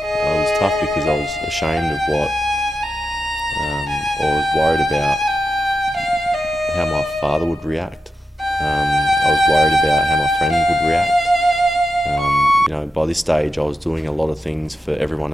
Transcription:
violin
0.05 G#4 D#5
1.07 F5
1.77 G5
2.14 G#5
2.83 A#5
3.89 G#5
4.22 G5
4.93 G#5
5.27 G5
5.96 F5
6.34 D#5
8.40 G5
10.53 F5
12.20 C#6

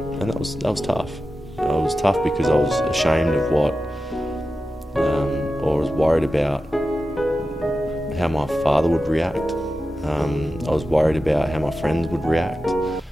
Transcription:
upright piano
Already playing: C#3 G#4
0.76 A#3 F#4 G#4
1.58 A#3 F#4 G#4
1.85 G#4
2.14 A#4
2.43 B2 D#4 F#4 B4
2.71 C#5
2.99 D#5
3.27 B3 D#4 F#4 B4
4.11 B3 D#4 F#4
4.96 C#3 E4 G#4 C#5
5.82 C#4 E4 D#5
6.72 C#4 E4 G#4 D#5
7.17 G#4 B4
7.61 C#3 G#4 D#5
8.08 G#3
8.49 C#4 G#4 C#5
8.92 G#4 B4
9.34 G#3 E4 A#4
9.79 C#4
10.18 E2 E4 G#4
10.61 B2
11.02 E3
11.43 D#5
11.63 E5
11.83 G#3 G#5
12.24 B2 F#5
12.64 F#2 F#4 A#4

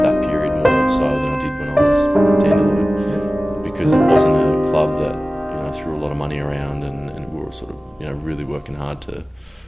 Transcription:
upright piano
Already playing: G3 C4 D#4 F4 C5 D#5
0.65 C4 C5
1.76 D4 D5
2.15 G3 G#3 D#4
2.51 D#4 D#5
3.84 D#3
3.92 C4
4.00 F4
4.08 G4
4.16 D#5

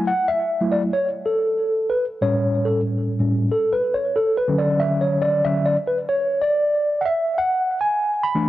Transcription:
tine electric piano
0.07 F#5
0.28 E5
0.61 F#3 A3 E4
0.72 D5
0.93 C#5
1.26 A4
1.90 B4
2.21 A2 G3 C#4 C#5
2.65 A4
3.19 A2 G3 C#4
3.52 A4
3.73 B4
3.94 C#5
4.16 A4
4.38 B4
4.48 D3 F#3 C#4
4.58 D5
4.80 E5
5.01 C#5
5.22 D5
5.45 D3 F#3 C#4 E5
5.66 D5
5.87 B4
6.09 C#5
6.42 D5
7.01 F#5
7.06 E5
7.38 F#5
7.81 G#5
8.23 B5
8.35 E3 A3 D4

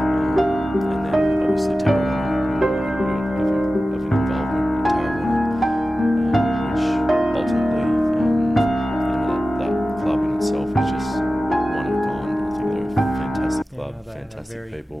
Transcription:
felt piano
Already playing: C2
0.00 D#4
0.36 G4 F5
0.74 G3
1.12 D#4 D#5
1.48 G3
1.86 C2 D5
2.25 D#4
2.61 G4 C5
2.99 G3
3.37 D#4
3.74 G3
4.11 C2
4.49 D#4
4.85 F4 G#5
5.24 A#3
5.61 D#4 G5
5.99 A#3
6.33 C2 F5
6.71 D#4
7.09 F4 D#5
7.46 A#3
7.83 D#4
8.20 A#3
8.56 C2 F5
8.91 D#4
9.28 F4
9.66 G#3
10.01 D#4
10.39 G#3
10.75 C2 G5
11.11 D#4
11.50 F4 G#5
11.87 G#3
12.23 D#4
12.61 G#3
12.96 C2 G5
13.34 D#4

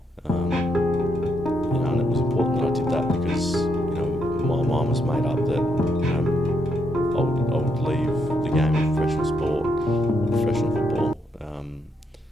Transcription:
felt piano
0.29 F2
0.52 C4
0.75 G#4
0.99 G4
1.23 G#4
1.46 D#4
1.71 C3
1.92 A#2
2.15 C3
2.39 C4
2.62 G#4
2.87 C4
3.10 F2
3.32 D#4
3.54 G#4
3.77 G4
3.99 G#4
4.21 F4
4.43 C3
4.66 A#2
4.91 C3
5.14 D#4
5.37 G#4
5.58 D#4
5.79 F2
6.03 C3
6.26 G#4
6.49 G4
6.71 G#4
6.95 F4
7.18 C3
7.40 A#2
7.63 C3
7.85 D#4
8.08 G#4
8.30 D#4
8.53 D#2
8.76 D#4
8.97 G4
9.19 F4
9.42 G4
9.64 F4
9.87 A#2
10.09 G#2
10.32 A#2
10.54 D#4
10.76 G4
10.98 D#4

